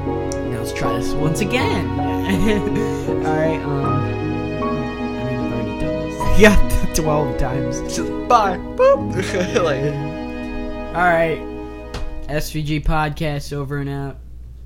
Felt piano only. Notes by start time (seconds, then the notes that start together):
Already playing: F#2 C#3 F#5 G#5
0.06 C#4 F#4 A#4
0.45 C#4
0.84 C#4 F#4 A#4 C#6
1.23 C#3
1.60 F#2 A#5
1.97 C#4 F#5
2.33 C#4 F#4 A#4
2.70 C#3
3.07 C#4 F#4 A#4
3.45 C#4
3.83 G#2 D#6
4.21 D#3
4.59 B3 D#4 G#4 C#6
4.99 B3
5.40 B3 D#4 G#4
5.81 D#3
6.20 G#2 B5
6.63 B3
7.05 B3 D#4 G#4 G#5
7.51 D#3
7.97 B3 D#4 G#4
8.45 B3
8.94 G#2 G#5
9.01 G#3
9.08 B3
9.15 D#4
9.22 G#4
9.29 D#5